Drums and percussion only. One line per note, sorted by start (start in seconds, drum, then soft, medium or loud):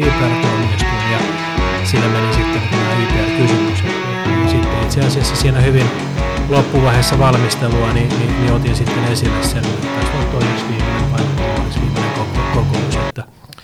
0.04 kick loud
0.04 crash medium
0.24 crash medium
0.43 snare loud
0.43 crash medium
0.62 crash medium
0.81 kick loud
0.81 crash medium
1.00 crash medium
1.19 snare loud
1.19 crash medium
1.38 crash medium
1.58 kick loud
1.58 crash medium
1.78 crash medium
1.96 snare loud
1.96 crash medium
2.15 crash medium
2.33 kick loud
2.33 crash medium
2.53 crash medium
2.72 snare loud
2.72 crash medium
2.91 crash medium
3.10 kick loud
3.10 crash medium
3.29 crash medium
3.48 snare loud
3.48 crash medium
3.67 crash medium
3.88 snare medium
4.25 mid tom medium
4.44 floor tom loud
4.63 kick loud
4.63 ride medium
4.82 kick medium
4.82 ride medium
5.02 snare loud
5.02 ride medium
5.21 kick medium
5.21 ride medium
5.41 kick loud
5.41 ride medium
5.60 kick medium
5.60 ride medium
5.80 snare loud
5.80 ride medium
5.99 ride medium
6.18 kick loud
6.18 ride medium
6.37 kick medium
6.37 ride medium
6.56 snare loud
6.56 ride medium
6.75 kick medium
6.75 ride medium
6.94 kick medium
6.94 ride medium
7.13 kick medium
7.13 ride medium
7.33 snare loud
7.33 ride medium
7.52 ride medium
7.72 kick loud
7.72 ride medium
7.91 kick medium
7.91 ride medium
8.10 snare loud
8.10 ride medium
8.29 kick medium
8.29 ride medium
8.48 kick loud
8.48 ride medium
8.67 kick medium
8.67 ride medium
8.86 snare loud
8.86 ride medium
9.06 ride medium
9.25 kick loud
9.25 ride medium
9.45 kick medium
9.45 ride medium
9.63 snare loud
9.63 ride loud
9.82 ride medium
10.02 kick loud
10.02 ride loud
10.22 kick medium
10.22 ride medium
10.41 snare loud
10.41 ride medium
10.60 ride medium
10.79 kick loud
10.79 ride medium
10.99 kick medium
10.99 ride medium
11.18 snare loud
11.18 ride medium
11.38 kick medium
11.38 ride medium
11.56 kick loud
11.56 ride medium
11.76 kick medium
11.76 ride medium
11.96 snare loud
11.96 ride medium
12.16 ride medium
12.35 kick loud
12.35 ride medium
12.54 kick medium
12.54 ride medium
12.74 snare loud
12.74 ride medium
12.92 kick medium
12.92 ride medium